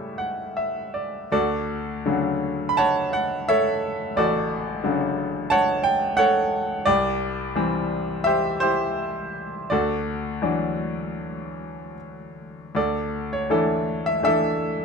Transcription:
0.00 1.28 A2 medium
0.00 1.27 C#3 soft
0.00 1.27 G3 soft
0.00 1.27 A3 soft
0.00 1.33 E4 medium
0.00 1.34 G4 medium
0.00 1.33 C#5 medium
0.00 0.52 E5 medium
0.18 0.53 F#5 medium
0.57 0.92 E5 medium
0.94 1.29 D5 soft
1.32 4.13 D2 medium
1.32 2.74 F#4 soft
1.32 2.74 A4 medium
1.32 2.76 D5 medium
2.06 4.81 C#3 soft
2.06 4.81 D3 soft
2.06 4.81 F#3 soft
2.69 2.77 B5 medium
2.77 3.48 C#5 medium
2.77 3.12 F#5 medium
2.77 3.10 A5 medium
3.13 3.49 F#5 medium
3.49 4.17 A4 medium
3.49 4.81 C#5 medium
3.49 4.19 E5 medium
4.16 6.82 A1 medium
4.16 5.48 F#4 medium
4.16 5.48 A4 medium
4.16 5.55 D5 medium
4.84 6.82 C#3 medium
4.84 6.82 D3 soft
4.84 6.82 F#3 soft
5.50 6.17 C#5 medium
5.50 6.15 F#5 medium
5.50 5.84 A5 medium
5.84 6.15 G5 medium
6.17 6.83 A4 medium
6.17 6.83 C#5 medium
6.17 6.88 F#5 medium
6.86 9.66 C2 medium
6.86 8.22 G4 medium
6.86 8.21 D5 medium
7.56 9.67 E3 soft
7.56 9.67 G3 soft
7.56 9.67 C4 medium
8.24 8.61 G4 medium
8.24 8.59 C5 medium
8.24 8.59 E5 medium
8.60 9.67 E4 medium
8.60 9.67 G4 medium
8.60 9.73 C5 medium
9.70 12.72 D2 medium
9.70 11.95 F#4 soft
9.70 11.95 A4 medium
9.70 11.94 D5 medium
10.42 12.72 E3 soft
10.42 12.72 F#3 soft
10.42 12.72 D4 soft
12.75 14.84 D2 medium
12.75 13.49 A4 soft
12.75 13.34 D5 medium
13.33 13.52 C#5 medium
13.50 14.22 E3 soft
13.50 14.22 A3 soft
13.50 14.22 D4 soft
13.50 14.84 E4 soft
13.50 14.08 A4 medium
14.06 14.23 E5 medium
14.23 14.84 E3 soft
14.23 14.84 A3 soft
14.23 14.84 D4 soft
14.23 14.84 A4 medium
14.23 14.84 E5 medium

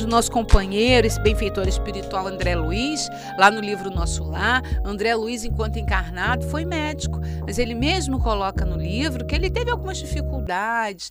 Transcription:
0.00 0.11 A#1 loud
0.00 3.91 C#3 medium
0.00 3.91 G#3 medium
0.00 3.91 A#3 medium
0.00 1.60 C#4 medium
0.00 1.60 G#4 medium
0.00 1.61 A#4 medium
0.00 1.62 C5 medium
0.00 3.97 G5 medium
0.00 3.97 G#5 medium
0.00 3.97 C#6 medium
0.11 0.84 G#1 medium
0.11 closed hi-hat medium
0.49 clap loud
0.49 closed hi-hat medium
0.87 1.27 G#1 medium
0.87 1.11 C#5 loud
0.87 closed hi-hat medium
1.09 1.30 F5 loud
1.26 1.65 F1 medium
1.26 1.68 D#5 loud
1.26 kick medium
1.26 closed hi-hat medium
1.64 2.38 A#1 loud
1.64 3.91 C#4 medium
1.64 3.91 G#4 medium
1.64 3.92 A#4 medium
1.64 2.43 C#5 medium
1.64 3.93 C#5 medium
1.64 kick loud
1.64 closed hi-hat medium
1.69 1.73 E5 medium
1.75 3.96 F5 medium
2.03 closed hi-hat medium
2.41 2.76 A#1 medium
2.41 3.16 F5 loud
2.41 closed hi-hat medium
3.22 4.01 G5 loud
3.94 4.72 D#2 loud
3.94 6.21 D#4 medium
3.94 6.22 F#4 soft
3.94 6.23 A#4 medium
3.94 6.23 C#5 soft
3.94 kick loud
3.94 closed hi-hat medium
3.94 crash medium
3.99 6.24 D#5 medium
3.99 4.74 G#5 loud
4.34 closed hi-hat soft
4.72 5.45 C#2 medium
4.72 5.54 F#5 loud
4.72 kick medium
4.72 closed hi-hat medium
5.10 clap loud
5.10 closed hi-hat medium
5.49 5.88 C#2 medium
5.49 6.28 F5 loud
5.49 closed hi-hat medium
5.88 6.23 A#1 medium
5.88 kick medium
5.88 closed hi-hat medium
6.24 6.99 D#2 medium
6.24 8.52 D#4 medium
6.24 8.53 F#4 medium
6.24 8.53 A#4 soft
6.24 closed hi-hat medium
6.28 8.54 C#5 medium
6.28 7.07 C#5 loud
6.28 8.55 G#5 medium
6.65 closed hi-hat soft
7.03 7.76 D#2 medium
7.03 7.81 F5 loud
7.03 closed hi-hat medium
7.41 clap loud
7.41 closed hi-hat medium
7.79 8.19 C#2 medium
7.79 closed hi-hat soft
7.83 8.23 F#5 loud
8.18 8.53 A#1 medium
8.18 8.62 F5 loud
8.18 kick medium
8.18 closed hi-hat medium
8.55 9.30 D#2 loud
8.55 10.47 C#3 medium
8.55 10.47 F#3 medium
8.55 10.47 D#4 medium
8.55 10.47 F#4 medium
8.55 10.47 A#4 medium
8.55 10.47 F5 medium
8.55 kick loud
8.55 closed hi-hat medium
8.59 10.47 C#5 medium
8.59 10.47 D#5 medium
8.95 closed hi-hat medium
9.33 10.06 C#2 medium
9.33 kick medium
9.33 closed hi-hat medium
9.71 clap loud
9.71 closed hi-hat medium
10.10 10.46 C#2 medium
10.10 closed hi-hat soft

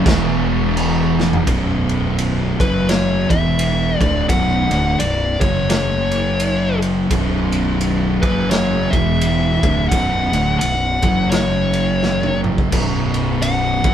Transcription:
0.05 1.43 E1 medium
0.05 1.45 E2 loud
0.05 1.46 B2 medium
0.05 1.46 E3 loud
0.05 kick loud
0.05 snare loud
0.05 crash medium
0.77 crash medium
1.20 snare medium
1.33 floor tom medium
1.47 2.55 B0 medium
1.47 2.58 B1 medium
1.47 2.58 F#2 medium
1.47 2.58 B2 medium
1.47 kick loud
1.47 ride medium
1.89 ride medium
2.19 ride medium
2.59 3.26 F#1 medium
2.59 3.28 F#2 medium
2.59 3.29 C#3 medium
2.59 3.29 F#3 loud
2.59 2.89 B4 medium
2.59 kick loud
2.59 ride medium
2.89 3.30 C#5 loud
2.89 snare loud
2.89 ride loud
3.30 3.96 E1 medium
3.30 3.99 E2 medium
3.30 3.99 B2 medium
3.30 4.00 E3 loud
3.30 3.96 E5 medium
3.30 kick medium
3.30 ride medium
3.59 ride loud
3.96 4.28 D2 medium
3.96 4.25 D5 medium
4.00 4.27 D1 loud
4.00 4.28 A2 medium
4.00 4.28 D3 loud
4.00 kick loud
4.00 ride medium
4.29 4.68 B0 medium
4.29 4.70 B1 medium
4.29 4.70 F#2 medium
4.29 4.70 B2 loud
4.29 5.02 F#5 loud
4.29 kick loud
4.29 ride loud
4.70 4.97 D1 medium
4.70 4.99 D2 medium
4.70 4.99 A2 loud
4.70 4.99 D3 loud
4.70 ride medium
4.99 5.38 B0 medium
4.99 5.33 B1 medium
4.99 5.33 F#2 medium
4.99 5.38 D5 medium
4.99 ride loud
5.41 7.07 F#1 loud
5.41 7.11 F#2 medium
5.41 7.11 C#3 loud
5.41 7.11 F#3 loud
5.41 5.68 C#5 medium
5.41 kick loud
5.41 ride medium
5.70 6.78 C#5 medium
5.70 snare loud
5.70 ride loud
6.11 ride medium
6.40 ride loud
6.82 ride medium
7.11 8.19 B0 medium
7.11 8.22 B1 medium
7.11 8.21 F#2 medium
7.11 8.22 B2 medium
7.11 kick loud
7.11 ride loud
7.52 ride medium
7.81 ride medium
8.22 8.89 F#1 loud
8.22 8.92 F#2 medium
8.22 8.92 C#3 loud
8.22 8.93 F#3 medium
8.22 8.50 B4 medium
8.22 kick loud
8.22 ride medium
8.51 8.94 C#5 loud
8.51 snare loud
8.51 ride loud
8.91 9.59 E1 medium
8.91 9.62 E2 medium
8.91 9.62 B2 loud
8.91 9.63 E3 loud
8.91 9.89 E5 medium
8.91 kick medium
8.91 ride medium
9.21 ride loud
9.62 9.89 D1 medium
9.62 9.90 D2 medium
9.62 9.91 A2 loud
9.62 9.92 D3 medium
9.62 kick loud
9.62 ride medium
9.89 10.31 B0 medium
9.89 10.32 B1 medium
9.89 10.32 F#2 medium
9.89 10.33 B2 loud
9.89 10.58 F#5 loud
9.89 kick loud
9.89 ride loud
10.32 10.59 D1 medium
10.32 10.60 D2 loud
10.32 10.61 A2 loud
10.32 10.61 D3 medium
10.32 ride medium
10.59 11.00 B0 medium
10.59 10.95 B1 medium
10.59 10.95 F#2 medium
10.59 11.33 F#5 loud
10.59 ride loud
11.02 12.69 F#1 medium
11.02 12.71 F#2 medium
11.02 12.71 C#3 medium
11.02 12.72 F#3 loud
11.02 kick loud
11.02 ride medium
11.30 12.39 C#5 medium
11.30 snare loud
11.30 ride loud
11.73 ride medium
12.03 snare medium
12.23 mid tom medium
12.44 mid tom medium
12.58 kick medium
12.71 13.80 B0 medium
12.71 13.83 B1 medium
12.71 13.83 F#2 medium
12.71 13.84 B2 loud
12.71 kick loud
12.71 ride loud
12.71 crash loud
13.14 ride medium
13.42 13.93 F#5 medium
13.42 ride medium
13.84 13.93 F#1 loud
13.84 13.93 F#2 medium
13.84 13.93 C#3 loud
13.84 13.93 F#3 loud
13.84 kick loud
13.84 ride medium

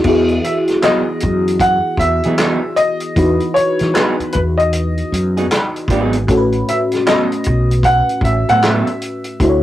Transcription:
0.04 0.38 E2 loud
0.04 3.12 E3 medium
0.04 3.13 B3 medium
0.04 3.13 E4 medium
0.04 3.14 F#4 medium
0.04 kick loud
0.04 crash medium
0.09 3.14 G#4 medium
0.29 closed hi-hat soft
0.44 0.53 E5 medium
0.44 closed hi-hat medium
0.68 snare soft
0.68 closed hi-hat soft
0.82 1.02 F#3 medium
0.82 1.02 B3 medium
0.82 1.03 D#4 medium
0.82 1.03 G#4 medium
0.82 1.63 D#5 medium
0.82 snare loud
0.82 clap medium
0.82 closed hi-hat medium
1.20 1.77 F#2 medium
1.20 kick medium
1.20 closed hi-hat medium
1.48 closed hi-hat soft
1.60 2.01 F#5 medium
1.60 kick medium
1.60 closed hi-hat medium
1.97 2.20 E2 medium
1.97 2.80 E5 loud
1.97 kick medium
1.97 closed hi-hat medium
2.24 2.58 E3 medium
2.24 2.35 F#3 soft
2.24 2.34 B3 soft
2.24 2.34 D#4 medium
2.24 2.33 G#4 medium
2.24 closed hi-hat soft
2.38 2.58 F#3 medium
2.38 2.58 B3 medium
2.38 2.59 D#4 medium
2.38 2.59 G#4 medium
2.38 snare loud
2.38 clap medium
2.38 closed hi-hat medium
2.76 3.57 D#5 loud
2.76 closed hi-hat medium
3.00 closed hi-hat soft
3.16 3.37 E2 loud
3.16 6.24 E3 medium
3.16 6.24 B3 medium
3.16 6.25 D#4 medium
3.16 6.25 F#4 medium
3.16 6.25 B4 medium
3.16 kick loud
3.16 closed hi-hat medium
3.40 closed hi-hat soft
3.54 3.95 C#5 medium
3.54 muted fretless electric bass stroke soft
3.54 closed hi-hat medium
3.79 3.93 E3 medium
3.79 snare soft
3.79 closed hi-hat soft
3.94 4.14 F#3 medium
3.94 4.14 B3 medium
3.94 4.15 D#4 medium
3.94 4.15 G#4 medium
3.94 4.32 B4 medium
3.94 snare loud
3.94 clap medium
3.94 closed hi-hat medium
4.20 muted fretless electric bass stroke soft
4.20 closed hi-hat soft
4.32 5.01 E2 medium
4.32 4.39 B4 medium
4.32 kick medium
4.32 closed hi-hat medium
4.58 5.85 D#5 medium
4.58 closed hi-hat soft
4.73 closed hi-hat medium
4.98 closed hi-hat soft
5.12 5.45 F#2 medium
5.12 closed hi-hat medium
5.37 5.46 F#3 medium
5.37 5.46 B3 medium
5.37 5.46 D#4 medium
5.37 5.45 G#4 medium
5.37 closed hi-hat soft
5.51 muted clean electric guitar stroke soft
5.51 snare loud
5.51 clap medium
5.51 closed hi-hat medium
5.76 closed hi-hat soft
5.88 6.29 G#1 medium
5.88 6.14 F#3 medium
5.88 6.15 B3 medium
5.88 6.15 D#4 medium
5.88 6.15 G#4 medium
5.88 kick medium
5.88 closed hi-hat medium
6.13 closed hi-hat soft
6.27 6.62 A1 loud
6.27 9.35 A2 medium
6.27 9.36 A3 medium
6.27 9.36 C#4 medium
6.27 9.37 F#4 medium
6.27 kick loud
6.27 closed hi-hat medium
6.31 6.38 A4 medium
6.37 9.40 B4 medium
6.52 closed hi-hat soft
6.68 6.77 E5 medium
6.68 closed hi-hat medium
6.92 snare soft
6.92 closed hi-hat soft
7.06 7.25 F#3 medium
7.06 7.26 B3 medium
7.06 7.26 C#4 medium
7.06 7.26 A4 medium
7.06 7.87 D#5 medium
7.06 snare loud
7.06 clap medium
7.06 closed hi-hat medium
7.32 closed hi-hat soft
7.44 8.00 B1 medium
7.44 kick medium
7.44 closed hi-hat medium
7.71 closed hi-hat soft
7.83 8.24 F#5 medium
7.83 kick medium
7.83 closed hi-hat medium
8.09 closed hi-hat soft
8.21 8.43 A1 loud
8.21 8.49 E5 medium
8.21 kick medium
8.21 closed hi-hat medium
8.49 8.82 A2 medium
8.49 8.58 F#3 medium
8.49 8.58 B3 medium
8.49 8.58 C#4 medium
8.49 8.57 A4 medium
8.49 8.62 F#5 medium
8.49 closed hi-hat soft
8.62 8.87 F#3 medium
8.62 8.87 B3 medium
8.62 8.87 C#4 medium
8.62 8.88 A4 medium
8.62 9.63 E5 medium
8.62 snare loud
8.62 clap medium
8.62 closed hi-hat medium
8.87 closed hi-hat soft
9.02 closed hi-hat medium
9.24 closed hi-hat soft
9.40 9.61 D2 loud
9.40 9.63 D3 medium
9.40 9.63 A3 medium
9.40 9.63 E4 medium
9.40 9.63 F#4 medium
9.40 9.50 C5 medium
9.40 kick loud
9.40 closed hi-hat medium
9.50 9.63 C#5 medium

